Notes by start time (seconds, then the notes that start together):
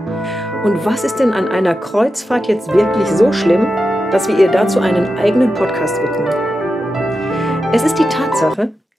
0.06 A2 B4
0.52 C4 E4 A4
0.98 A4
1.41 C4 E4 A4
2.30 C4 E4 A4
2.69 C2 A4 C5
2.89 G2
3.07 G3 G4
3.25 E4
3.42 G4 A4 E5
3.61 E4
3.77 G4 F5
3.97 E4
4.12 G4 G5
4.32 E4
4.48 G3 F5
4.68 G2
4.84 B1 G4 E5
5.05 B2
5.20 F3 D5
5.42 D4
5.56 G4 B4 E5
5.76 F4
5.94 G4
6.11 D4
6.26 G4 A4 D5
6.45 D4
6.61 F3 G4
6.80 B2
6.95 C2 G4 E5
7.13 G2
7.30 E3 A4
7.48 C4
7.63 G4 A4 G5
7.82 E4
7.98 C5 A5
8.18 E4
8.32 G4 C5 B5